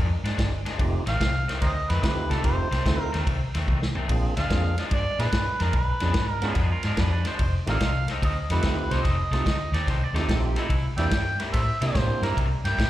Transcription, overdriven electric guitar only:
0.25 0.48 A#2 medium
0.25 0.48 F3 medium
0.25 0.47 G#3 medium
0.25 0.47 D4 medium
0.66 0.81 A#2 medium
0.66 0.80 F3 medium
0.66 0.80 G#3 medium
0.66 0.80 D4 medium
1.07 1.30 F2 medium
1.07 1.30 D#3 medium
1.07 1.29 A3 loud
1.07 1.29 C4 loud
1.49 1.71 F2 medium
1.49 1.71 D#3 medium
1.49 1.71 A3 medium
1.49 1.71 C4 medium
1.90 2.13 F2 medium
1.90 2.13 D#3 medium
1.90 2.12 A3 medium
1.90 2.12 C4 loud
2.31 2.54 F2 medium
2.31 2.54 D#3 medium
2.31 2.54 A3 medium
2.31 2.53 C4 medium
2.72 2.95 F2 medium
2.72 2.95 D#3 medium
2.72 2.94 A3 loud
2.72 2.94 C4 loud
3.13 3.36 F2 medium
3.13 3.36 D#3 medium
3.13 3.36 A3 medium
3.13 3.35 C4 medium
3.55 3.78 F2 medium
3.55 3.77 D#3 medium
3.55 3.77 A3 medium
3.55 3.77 C4 medium
3.96 4.11 F2 medium
3.96 4.10 D#3 medium
3.96 4.10 A3 medium
3.96 4.10 C4 medium
4.37 4.60 A#2 medium
4.37 4.60 F3 medium
4.37 4.60 G#3 medium
4.37 4.59 D4 medium
4.79 5.02 A#2 medium
4.79 5.01 F3 medium
4.79 5.01 G#3 medium
4.79 5.01 D4 medium
5.20 5.42 A#2 medium
5.20 5.42 F3 medium
5.20 5.42 G#3 medium
5.20 5.42 D4 medium
5.60 5.75 A#2 medium
5.60 5.75 F3 medium
5.60 5.75 G#3 medium
5.60 5.74 D4 medium
6.01 6.24 B2 medium
6.01 6.24 F3 medium
6.01 6.24 G#3 loud
6.01 6.24 D4 loud
6.44 6.67 B2 medium
6.44 6.66 F3 medium
6.44 6.66 G#3 medium
6.44 6.66 D4 medium
6.85 7.08 B2 medium
6.85 7.07 F3 medium
6.85 7.07 G#3 medium
6.85 7.07 D4 medium
7.26 7.40 B2 medium
7.26 7.40 F3 medium
7.26 7.40 G#3 medium
7.26 7.40 D4 medium
7.69 7.91 F3 medium
7.69 7.91 C4 medium
7.69 7.90 D#4 loud
7.69 7.90 A4 medium
8.10 8.32 F3 medium
8.10 8.32 C4 medium
8.10 8.32 D#4 medium
8.10 8.32 A4 medium
8.51 8.73 F3 medium
8.51 8.73 C4 medium
8.51 8.73 D#4 medium
8.51 8.73 A4 medium
8.92 9.15 F3 medium
8.92 9.15 C4 medium
8.92 9.14 D#4 medium
8.92 9.14 A4 medium
9.32 9.55 F3 medium
9.32 9.56 C4 medium
9.32 9.55 D#4 medium
9.32 9.55 A4 loud
9.74 9.97 F3 medium
9.74 9.97 C4 medium
9.74 9.97 D#4 medium
9.74 9.96 A4 medium
10.15 10.38 F3 medium
10.15 10.38 C4 medium
10.15 10.38 D#4 medium
10.15 10.38 A4 medium
10.57 10.72 F3 medium
10.57 10.71 C4 medium
10.57 10.71 D#4 medium
10.57 10.71 A4 medium
10.99 11.22 C3 medium
10.99 11.21 G3 medium
10.99 11.21 A#3 medium
10.99 11.21 E4 loud
11.40 11.63 C3 medium
11.40 11.63 G3 medium
11.40 11.62 A#3 medium
11.40 11.62 E4 medium
11.82 12.04 C3 medium
11.82 12.04 G3 medium
11.82 12.04 A#3 medium
11.82 12.04 E4 medium
12.23 12.46 C3 medium
12.23 12.46 G3 medium
12.23 12.45 A#3 medium
12.23 12.45 E4 medium
12.65 12.88 C3 medium
12.65 12.87 G3 medium
12.65 12.87 A#3 medium
12.65 12.87 E4 medium

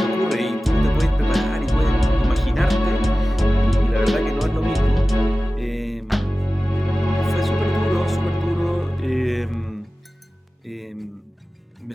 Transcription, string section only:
0.00 0.59 A3 loud
0.00 0.60 E4 loud
0.00 0.60 F#4 loud
0.00 0.60 G#4 medium
0.00 0.60 C#5 loud
0.66 1.16 A3 loud
0.66 1.16 D4 medium
0.66 1.16 E4 medium
0.66 1.16 F#4 medium
0.66 1.16 C#5 loud
1.20 1.65 A3 loud
1.20 1.65 D4 medium
1.20 1.65 E4 medium
1.20 1.65 F#4 medium
1.20 1.65 C#5 loud
1.67 2.48 A3 loud
1.67 2.49 D4 loud
1.67 2.49 E4 loud
1.67 2.49 F#4 medium
1.67 2.49 C#5 loud
2.57 3.33 A3 loud
2.57 3.33 D4 medium
2.57 3.33 E4 medium
2.57 3.33 F#4 loud
2.57 3.34 C#5 loud
3.38 3.89 A3 loud
3.38 3.89 E4 medium
3.38 3.89 F#4 medium
3.38 3.89 G#4 medium
3.38 3.89 C#5 loud
3.93 4.55 A3 loud
3.93 4.55 E4 medium
3.93 4.55 F#4 medium
3.93 4.55 G#4 medium
3.93 4.56 C#5 loud
4.61 5.05 A3 loud
4.61 5.06 E4 medium
4.61 5.06 F#4 medium
4.61 5.06 G#4 medium
4.61 5.06 C#5 loud
5.09 5.43 A3 medium
5.09 5.43 E4 medium
5.09 5.43 F#4 medium
5.09 5.43 G#4 medium
5.09 5.43 C#5 loud
6.11 9.60 A3 loud
6.11 9.60 E4 medium
6.11 9.60 F#4 medium
6.11 9.60 G#4 medium
6.11 9.60 C#5 loud

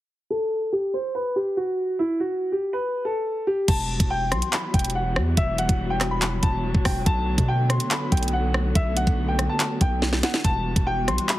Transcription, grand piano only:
0.30 0.70 A4 medium
0.72 0.93 G4 medium
0.94 1.14 C5 medium
1.15 1.35 B4 medium
1.36 1.56 G4 medium
1.57 1.97 F#4 medium
1.99 2.19 E4 medium
2.20 2.50 F#4 medium
2.52 2.72 G4 medium
2.73 3.03 B4 medium
3.05 3.45 A4 medium
3.47 3.67 G4 medium
3.68 4.08 A5 loud
4.10 4.30 G5 loud
4.32 4.52 C6 medium
4.53 4.73 B5 medium
4.74 4.94 G5 medium
4.95 5.35 F#5 medium
5.37 5.57 E5 medium
5.58 5.88 F#5 medium
5.90 6.10 G5 medium
6.11 6.41 B5 medium
6.43 6.83 A5 medium
6.85 7.05 G5 medium
7.06 7.46 A5 loud
7.48 7.68 G5 medium
7.70 7.90 C6 medium
7.91 8.11 B5 medium
8.12 8.32 G5 medium
8.33 8.73 F#5 medium
8.75 8.95 E5 medium
8.97 9.26 F#5 medium
9.28 9.48 G5 medium
9.49 9.79 A5 medium
9.81 10.21 G5 medium
10.23 10.43 F#5 medium
10.45 10.84 A5 loud
10.87 11.07 G5 loud
11.08 11.28 C6 medium
11.29 11.38 B5 medium

